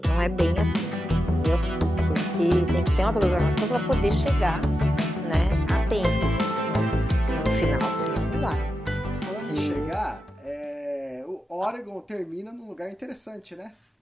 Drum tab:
HH |xxxxxxxx|xxxxxxxx|xxxxxxxx|xxxxxxxx|
SD |--o---o-|--o---o-|--o---o-|--oo--o-|
BD |o---o---|o---o--o|o---o---|o---o--o|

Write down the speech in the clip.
Não é bem assim, uhum. entendeu? Uhum. Tem, que, tem que ter uma programação para poder chegar né, a tempo no, no, no final, senão não dá. Falando em e... chegar, é, o Oregon termina num lugar interessante, né?